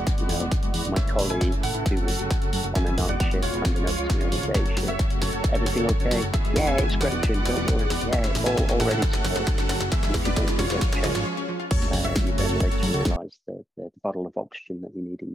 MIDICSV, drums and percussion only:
0, 0, Header, 1, 2, 480
1, 0, Start_track
1, 0, Key_signature, 3, "minor"
1, 0, Tempo, 447761
1, 1031, Time_signature, 4, 2, 24, 8
1, 14110, End_track
2, 0, Start_track
2, 0, Title_t, "Drums"
2, 72, Note_on_c, 9, 36, 119
2, 72, Note_on_c, 9, 38, 55
2, 72, Note_on_c, 9, 42, 65
2, 179, Note_off_c, 9, 36, 0
2, 179, Note_off_c, 9, 38, 0
2, 179, Note_off_c, 9, 42, 0
2, 192, Note_on_c, 9, 42, 40
2, 299, Note_off_c, 9, 42, 0
2, 313, Note_on_c, 9, 46, 110
2, 420, Note_off_c, 9, 46, 0
2, 433, Note_on_c, 9, 42, 41
2, 540, Note_off_c, 9, 42, 0
2, 552, Note_on_c, 9, 36, 122
2, 552, Note_on_c, 9, 38, 56
2, 552, Note_on_c, 9, 42, 65
2, 659, Note_off_c, 9, 36, 0
2, 659, Note_off_c, 9, 38, 0
2, 659, Note_off_c, 9, 42, 0
2, 672, Note_on_c, 9, 42, 38
2, 780, Note_off_c, 9, 42, 0
2, 792, Note_on_c, 9, 46, 113
2, 900, Note_off_c, 9, 46, 0
2, 913, Note_on_c, 9, 42, 41
2, 1020, Note_off_c, 9, 42, 0
2, 1032, Note_on_c, 9, 36, 124
2, 1033, Note_on_c, 9, 38, 58
2, 1033, Note_on_c, 9, 42, 64
2, 1139, Note_off_c, 9, 36, 0
2, 1140, Note_off_c, 9, 38, 0
2, 1140, Note_off_c, 9, 42, 0
2, 1153, Note_on_c, 9, 42, 38
2, 1260, Note_off_c, 9, 42, 0
2, 1273, Note_on_c, 9, 46, 112
2, 1380, Note_off_c, 9, 46, 0
2, 1392, Note_on_c, 9, 42, 38
2, 1500, Note_off_c, 9, 42, 0
2, 1512, Note_on_c, 9, 36, 123
2, 1512, Note_on_c, 9, 38, 58
2, 1512, Note_on_c, 9, 42, 61
2, 1619, Note_off_c, 9, 36, 0
2, 1619, Note_off_c, 9, 38, 0
2, 1619, Note_off_c, 9, 42, 0
2, 1632, Note_on_c, 9, 42, 38
2, 1739, Note_off_c, 9, 42, 0
2, 1751, Note_on_c, 9, 46, 111
2, 1859, Note_off_c, 9, 46, 0
2, 1872, Note_on_c, 9, 42, 36
2, 1979, Note_off_c, 9, 42, 0
2, 1992, Note_on_c, 9, 36, 127
2, 1992, Note_on_c, 9, 38, 61
2, 1992, Note_on_c, 9, 42, 63
2, 2099, Note_off_c, 9, 36, 0
2, 2099, Note_off_c, 9, 38, 0
2, 2099, Note_off_c, 9, 42, 0
2, 2111, Note_on_c, 9, 42, 40
2, 2218, Note_off_c, 9, 42, 0
2, 2231, Note_on_c, 9, 46, 116
2, 2338, Note_off_c, 9, 46, 0
2, 2352, Note_on_c, 9, 42, 38
2, 2459, Note_off_c, 9, 42, 0
2, 2471, Note_on_c, 9, 38, 62
2, 2471, Note_on_c, 9, 42, 61
2, 2472, Note_on_c, 9, 36, 123
2, 2578, Note_off_c, 9, 38, 0
2, 2578, Note_off_c, 9, 42, 0
2, 2579, Note_off_c, 9, 36, 0
2, 2591, Note_on_c, 9, 42, 36
2, 2699, Note_off_c, 9, 42, 0
2, 2711, Note_on_c, 9, 46, 113
2, 2819, Note_off_c, 9, 46, 0
2, 2831, Note_on_c, 9, 42, 36
2, 2938, Note_off_c, 9, 42, 0
2, 2951, Note_on_c, 9, 36, 120
2, 2952, Note_on_c, 9, 38, 67
2, 2952, Note_on_c, 9, 42, 63
2, 3059, Note_off_c, 9, 36, 0
2, 3059, Note_off_c, 9, 38, 0
2, 3059, Note_off_c, 9, 42, 0
2, 3072, Note_on_c, 9, 42, 36
2, 3179, Note_off_c, 9, 42, 0
2, 3191, Note_on_c, 9, 46, 110
2, 3192, Note_on_c, 9, 36, 64
2, 3299, Note_off_c, 9, 36, 0
2, 3299, Note_off_c, 9, 46, 0
2, 3312, Note_on_c, 9, 42, 36
2, 3419, Note_off_c, 9, 42, 0
2, 3431, Note_on_c, 9, 38, 64
2, 3431, Note_on_c, 9, 42, 61
2, 3432, Note_on_c, 9, 36, 123
2, 3539, Note_off_c, 9, 36, 0
2, 3539, Note_off_c, 9, 38, 0
2, 3539, Note_off_c, 9, 42, 0
2, 3552, Note_on_c, 9, 42, 37
2, 3659, Note_off_c, 9, 42, 0
2, 3672, Note_on_c, 9, 46, 110
2, 3779, Note_off_c, 9, 46, 0
2, 3792, Note_on_c, 9, 42, 35
2, 3899, Note_off_c, 9, 42, 0
2, 3911, Note_on_c, 9, 36, 122
2, 3912, Note_on_c, 9, 38, 69
2, 3912, Note_on_c, 9, 42, 64
2, 4019, Note_off_c, 9, 36, 0
2, 4019, Note_off_c, 9, 38, 0
2, 4019, Note_off_c, 9, 42, 0
2, 4032, Note_on_c, 9, 42, 38
2, 4139, Note_off_c, 9, 42, 0
2, 4152, Note_on_c, 9, 46, 109
2, 4259, Note_off_c, 9, 46, 0
2, 4272, Note_on_c, 9, 42, 37
2, 4379, Note_off_c, 9, 42, 0
2, 4392, Note_on_c, 9, 36, 119
2, 4392, Note_on_c, 9, 38, 73
2, 4392, Note_on_c, 9, 42, 62
2, 4499, Note_off_c, 9, 36, 0
2, 4499, Note_off_c, 9, 38, 0
2, 4499, Note_off_c, 9, 42, 0
2, 4512, Note_on_c, 9, 42, 36
2, 4619, Note_off_c, 9, 42, 0
2, 4631, Note_on_c, 9, 46, 111
2, 4738, Note_off_c, 9, 46, 0
2, 4752, Note_on_c, 9, 42, 38
2, 4859, Note_off_c, 9, 42, 0
2, 4872, Note_on_c, 9, 36, 121
2, 4872, Note_on_c, 9, 38, 76
2, 4872, Note_on_c, 9, 42, 62
2, 4979, Note_off_c, 9, 36, 0
2, 4979, Note_off_c, 9, 38, 0
2, 4979, Note_off_c, 9, 42, 0
2, 4991, Note_on_c, 9, 42, 37
2, 5098, Note_off_c, 9, 42, 0
2, 5111, Note_on_c, 9, 38, 78
2, 5111, Note_on_c, 9, 46, 105
2, 5218, Note_off_c, 9, 38, 0
2, 5218, Note_off_c, 9, 46, 0
2, 5231, Note_on_c, 9, 42, 37
2, 5338, Note_off_c, 9, 42, 0
2, 5352, Note_on_c, 9, 36, 120
2, 5352, Note_on_c, 9, 38, 71
2, 5352, Note_on_c, 9, 42, 61
2, 5459, Note_off_c, 9, 36, 0
2, 5459, Note_off_c, 9, 38, 0
2, 5459, Note_off_c, 9, 42, 0
2, 5471, Note_on_c, 9, 42, 38
2, 5579, Note_off_c, 9, 42, 0
2, 5591, Note_on_c, 9, 38, 80
2, 5591, Note_on_c, 9, 46, 104
2, 5699, Note_off_c, 9, 38, 0
2, 5699, Note_off_c, 9, 46, 0
2, 5711, Note_on_c, 9, 42, 36
2, 5819, Note_off_c, 9, 42, 0
2, 5831, Note_on_c, 9, 38, 76
2, 5831, Note_on_c, 9, 42, 62
2, 5832, Note_on_c, 9, 36, 116
2, 5939, Note_off_c, 9, 36, 0
2, 5939, Note_off_c, 9, 38, 0
2, 5939, Note_off_c, 9, 42, 0
2, 5952, Note_on_c, 9, 42, 40
2, 6059, Note_off_c, 9, 42, 0
2, 6071, Note_on_c, 9, 38, 77
2, 6071, Note_on_c, 9, 46, 113
2, 6178, Note_off_c, 9, 38, 0
2, 6178, Note_off_c, 9, 46, 0
2, 6192, Note_on_c, 9, 42, 39
2, 6299, Note_off_c, 9, 42, 0
2, 6312, Note_on_c, 9, 36, 122
2, 6312, Note_on_c, 9, 38, 81
2, 6312, Note_on_c, 9, 42, 59
2, 6419, Note_off_c, 9, 36, 0
2, 6419, Note_off_c, 9, 38, 0
2, 6419, Note_off_c, 9, 42, 0
2, 6432, Note_on_c, 9, 42, 37
2, 6539, Note_off_c, 9, 42, 0
2, 6552, Note_on_c, 9, 38, 85
2, 6552, Note_on_c, 9, 46, 111
2, 6659, Note_off_c, 9, 38, 0
2, 6659, Note_off_c, 9, 46, 0
2, 6672, Note_on_c, 9, 42, 38
2, 6779, Note_off_c, 9, 42, 0
2, 6792, Note_on_c, 9, 36, 115
2, 6792, Note_on_c, 9, 38, 85
2, 6792, Note_on_c, 9, 42, 67
2, 6899, Note_off_c, 9, 36, 0
2, 6900, Note_off_c, 9, 38, 0
2, 6900, Note_off_c, 9, 42, 0
2, 6912, Note_on_c, 9, 42, 37
2, 7019, Note_off_c, 9, 42, 0
2, 7032, Note_on_c, 9, 36, 60
2, 7032, Note_on_c, 9, 38, 87
2, 7032, Note_on_c, 9, 46, 104
2, 7139, Note_off_c, 9, 36, 0
2, 7139, Note_off_c, 9, 38, 0
2, 7139, Note_off_c, 9, 46, 0
2, 7152, Note_on_c, 9, 42, 38
2, 7259, Note_off_c, 9, 42, 0
2, 7272, Note_on_c, 9, 36, 117
2, 7272, Note_on_c, 9, 38, 81
2, 7272, Note_on_c, 9, 42, 64
2, 7379, Note_off_c, 9, 36, 0
2, 7379, Note_off_c, 9, 38, 0
2, 7379, Note_off_c, 9, 42, 0
2, 7392, Note_on_c, 9, 42, 39
2, 7499, Note_off_c, 9, 42, 0
2, 7512, Note_on_c, 9, 38, 85
2, 7512, Note_on_c, 9, 46, 100
2, 7619, Note_off_c, 9, 38, 0
2, 7619, Note_off_c, 9, 46, 0
2, 7632, Note_on_c, 9, 42, 37
2, 7739, Note_off_c, 9, 42, 0
2, 7751, Note_on_c, 9, 38, 85
2, 7751, Note_on_c, 9, 42, 66
2, 7752, Note_on_c, 9, 36, 113
2, 7858, Note_off_c, 9, 38, 0
2, 7858, Note_off_c, 9, 42, 0
2, 7859, Note_off_c, 9, 36, 0
2, 7871, Note_on_c, 9, 42, 41
2, 7978, Note_off_c, 9, 42, 0
2, 7991, Note_on_c, 9, 38, 93
2, 7991, Note_on_c, 9, 46, 108
2, 8099, Note_off_c, 9, 38, 0
2, 8099, Note_off_c, 9, 46, 0
2, 8112, Note_on_c, 9, 42, 39
2, 8219, Note_off_c, 9, 42, 0
2, 8232, Note_on_c, 9, 36, 116
2, 8232, Note_on_c, 9, 38, 85
2, 8232, Note_on_c, 9, 42, 64
2, 8339, Note_off_c, 9, 36, 0
2, 8339, Note_off_c, 9, 38, 0
2, 8339, Note_off_c, 9, 42, 0
2, 8352, Note_on_c, 9, 42, 38
2, 8459, Note_off_c, 9, 42, 0
2, 8472, Note_on_c, 9, 38, 92
2, 8472, Note_on_c, 9, 46, 109
2, 8579, Note_off_c, 9, 38, 0
2, 8579, Note_off_c, 9, 46, 0
2, 8592, Note_on_c, 9, 42, 40
2, 8699, Note_off_c, 9, 42, 0
2, 8712, Note_on_c, 9, 36, 116
2, 8712, Note_on_c, 9, 38, 90
2, 8712, Note_on_c, 9, 42, 69
2, 8819, Note_off_c, 9, 36, 0
2, 8819, Note_off_c, 9, 38, 0
2, 8819, Note_off_c, 9, 42, 0
2, 8832, Note_on_c, 9, 38, 81
2, 8832, Note_on_c, 9, 42, 41
2, 8939, Note_off_c, 9, 38, 0
2, 8939, Note_off_c, 9, 42, 0
2, 8952, Note_on_c, 9, 38, 94
2, 8952, Note_on_c, 9, 46, 104
2, 9059, Note_off_c, 9, 38, 0
2, 9059, Note_off_c, 9, 46, 0
2, 9072, Note_on_c, 9, 38, 81
2, 9072, Note_on_c, 9, 42, 40
2, 9179, Note_off_c, 9, 38, 0
2, 9179, Note_off_c, 9, 42, 0
2, 9192, Note_on_c, 9, 36, 118
2, 9192, Note_on_c, 9, 38, 93
2, 9192, Note_on_c, 9, 42, 64
2, 9299, Note_off_c, 9, 36, 0
2, 9299, Note_off_c, 9, 38, 0
2, 9299, Note_off_c, 9, 42, 0
2, 9312, Note_on_c, 9, 38, 81
2, 9312, Note_on_c, 9, 42, 41
2, 9419, Note_off_c, 9, 38, 0
2, 9419, Note_off_c, 9, 42, 0
2, 9432, Note_on_c, 9, 38, 92
2, 9432, Note_on_c, 9, 46, 105
2, 9539, Note_off_c, 9, 38, 0
2, 9539, Note_off_c, 9, 46, 0
2, 9551, Note_on_c, 9, 38, 79
2, 9551, Note_on_c, 9, 42, 40
2, 9659, Note_off_c, 9, 38, 0
2, 9659, Note_off_c, 9, 42, 0
2, 9672, Note_on_c, 9, 36, 114
2, 9672, Note_on_c, 9, 38, 96
2, 9672, Note_on_c, 9, 42, 67
2, 9779, Note_off_c, 9, 36, 0
2, 9779, Note_off_c, 9, 38, 0
2, 9779, Note_off_c, 9, 42, 0
2, 9791, Note_on_c, 9, 38, 86
2, 9791, Note_on_c, 9, 42, 43
2, 9898, Note_off_c, 9, 38, 0
2, 9898, Note_off_c, 9, 42, 0
2, 9911, Note_on_c, 9, 38, 101
2, 9911, Note_on_c, 9, 46, 106
2, 10018, Note_off_c, 9, 38, 0
2, 10018, Note_off_c, 9, 46, 0
2, 10031, Note_on_c, 9, 38, 86
2, 10031, Note_on_c, 9, 42, 41
2, 10138, Note_off_c, 9, 38, 0
2, 10138, Note_off_c, 9, 42, 0
2, 10151, Note_on_c, 9, 38, 101
2, 10151, Note_on_c, 9, 42, 68
2, 10152, Note_on_c, 9, 36, 113
2, 10258, Note_off_c, 9, 38, 0
2, 10258, Note_off_c, 9, 42, 0
2, 10259, Note_off_c, 9, 36, 0
2, 10271, Note_on_c, 9, 38, 85
2, 10271, Note_on_c, 9, 42, 40
2, 10378, Note_off_c, 9, 38, 0
2, 10378, Note_off_c, 9, 42, 0
2, 10390, Note_on_c, 9, 38, 105
2, 10390, Note_on_c, 9, 46, 107
2, 10498, Note_off_c, 9, 38, 0
2, 10498, Note_off_c, 9, 46, 0
2, 10511, Note_on_c, 9, 38, 88
2, 10511, Note_on_c, 9, 42, 41
2, 10618, Note_off_c, 9, 38, 0
2, 10618, Note_off_c, 9, 42, 0
2, 10631, Note_on_c, 9, 38, 101
2, 10631, Note_on_c, 9, 42, 71
2, 10632, Note_on_c, 9, 36, 118
2, 10738, Note_off_c, 9, 38, 0
2, 10738, Note_off_c, 9, 42, 0
2, 10739, Note_off_c, 9, 36, 0
2, 10751, Note_on_c, 9, 38, 88
2, 10751, Note_on_c, 9, 42, 39
2, 10859, Note_off_c, 9, 38, 0
2, 10859, Note_off_c, 9, 42, 0
2, 10871, Note_on_c, 9, 36, 61
2, 10871, Note_on_c, 9, 38, 105
2, 10871, Note_on_c, 9, 46, 105
2, 10978, Note_off_c, 9, 38, 0
2, 10978, Note_off_c, 9, 46, 0
2, 10979, Note_off_c, 9, 36, 0
2, 10991, Note_on_c, 9, 38, 88
2, 10991, Note_on_c, 9, 42, 42
2, 11098, Note_off_c, 9, 38, 0
2, 11098, Note_off_c, 9, 42, 0
2, 11110, Note_on_c, 9, 38, 103
2, 11110, Note_on_c, 9, 42, 71
2, 11112, Note_on_c, 9, 36, 119
2, 11218, Note_off_c, 9, 38, 0
2, 11218, Note_off_c, 9, 42, 0
2, 11219, Note_off_c, 9, 36, 0
2, 11231, Note_on_c, 9, 38, 98
2, 11231, Note_on_c, 9, 42, 43
2, 11338, Note_off_c, 9, 38, 0
2, 11338, Note_off_c, 9, 42, 0
2, 11351, Note_on_c, 9, 38, 109
2, 11351, Note_on_c, 9, 46, 106
2, 11458, Note_off_c, 9, 38, 0
2, 11458, Note_off_c, 9, 46, 0
2, 11471, Note_on_c, 9, 38, 90
2, 11471, Note_on_c, 9, 42, 42
2, 11578, Note_off_c, 9, 38, 0
2, 11578, Note_off_c, 9, 42, 0
2, 11591, Note_on_c, 9, 38, 108
2, 11591, Note_on_c, 9, 42, 74
2, 11592, Note_on_c, 9, 36, 114
2, 11699, Note_off_c, 9, 36, 0
2, 11699, Note_off_c, 9, 38, 0
2, 11699, Note_off_c, 9, 42, 0
2, 11712, Note_on_c, 9, 38, 97
2, 11712, Note_on_c, 9, 42, 44
2, 11819, Note_off_c, 9, 38, 0
2, 11819, Note_off_c, 9, 42, 0
2, 11832, Note_on_c, 9, 38, 112
2, 11832, Note_on_c, 9, 46, 103
2, 11939, Note_off_c, 9, 38, 0
2, 11939, Note_off_c, 9, 46, 0
2, 11952, Note_on_c, 9, 38, 95
2, 11952, Note_on_c, 9, 42, 44
2, 12059, Note_off_c, 9, 38, 0
2, 12059, Note_off_c, 9, 42, 0
2, 12551, Note_on_c, 9, 42, 71
2, 12551, Note_on_c, 9, 49, 107
2, 12552, Note_on_c, 9, 36, 127
2, 12659, Note_off_c, 9, 36, 0
2, 12659, Note_off_c, 9, 42, 0
2, 12659, Note_off_c, 9, 49, 0
2, 12671, Note_on_c, 9, 38, 38
2, 12671, Note_on_c, 9, 42, 40
2, 12778, Note_off_c, 9, 38, 0
2, 12778, Note_off_c, 9, 42, 0
2, 12791, Note_on_c, 9, 46, 111
2, 12899, Note_off_c, 9, 46, 0
2, 12912, Note_on_c, 9, 42, 41
2, 13019, Note_off_c, 9, 42, 0
2, 13031, Note_on_c, 9, 38, 127
2, 13031, Note_on_c, 9, 42, 71
2, 13032, Note_on_c, 9, 36, 123
2, 13139, Note_off_c, 9, 36, 0
2, 13139, Note_off_c, 9, 38, 0
2, 13139, Note_off_c, 9, 42, 0
2, 13152, Note_on_c, 9, 42, 43
2, 13259, Note_off_c, 9, 42, 0
2, 13271, Note_on_c, 9, 46, 103
2, 13379, Note_off_c, 9, 46, 0
2, 13391, Note_on_c, 9, 42, 38
2, 13498, Note_off_c, 9, 42, 0
2, 13511, Note_on_c, 9, 42, 72
2, 13512, Note_on_c, 9, 36, 119
2, 13618, Note_off_c, 9, 42, 0
2, 13619, Note_off_c, 9, 36, 0
2, 13631, Note_on_c, 9, 42, 42
2, 13739, Note_off_c, 9, 42, 0
2, 13751, Note_on_c, 9, 46, 114
2, 13859, Note_off_c, 9, 46, 0
2, 13872, Note_on_c, 9, 42, 41
2, 13979, Note_off_c, 9, 42, 0
2, 13992, Note_on_c, 9, 36, 120
2, 13992, Note_on_c, 9, 38, 126
2, 13992, Note_on_c, 9, 42, 67
2, 14099, Note_off_c, 9, 36, 0
2, 14099, Note_off_c, 9, 38, 0
2, 14099, Note_off_c, 9, 42, 0
2, 14110, End_track
0, 0, End_of_file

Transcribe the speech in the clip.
you know, my colleague who was on a night shift handing over to me on a day shift, everything okay? Yeah, it's great, Jim. Don't worry. Yeah, all, all ready to go. And if you don't do those checks, uh, you then later realize that the, the, bottle of oxygen that you need in